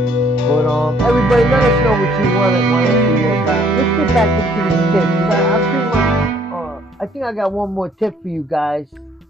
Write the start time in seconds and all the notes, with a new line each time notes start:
Already playing: B2
0.07 B3 D4 F#4 B4
0.38 B2 F#3 B3 D4 F#4 B4
0.68 B3 D4 F#4 B4
0.99 B1 B2 D3 G3 B3 D4 G4 B4 D5 B5
1.30 D4 G4 B4
1.61 B1 G3 B3 D4 G4 B4 D5
1.92 D4 G4 B4
2.23 B2 G3 B3 D4 G4 B4 D5
2.54 D4 G4 B4
2.84 G3 A3 B3 D4 G4 B4 D5
3.16 G3 D4 G4 B4
3.46 E2 E3 G3 B3 E4 F#4 B4 E5 F#5
3.78 G3 B3 E4 F#4
4.08 E2 E3 G3 B3 E4 F#4 B4 E5
4.38 G3 B3 E4 F#4
4.70 E3 F#3 B3 E4 F#4 B4 E5
5.00 B3 E4 F#4
5.31 E2 E3 G3 B3 E4 F#4 B4 E5
5.62 G3 B3 E4 F#4
5.92 G1 G2 D3 G3 A3 B3 E4 G4 A4 B4 D5 E5 G5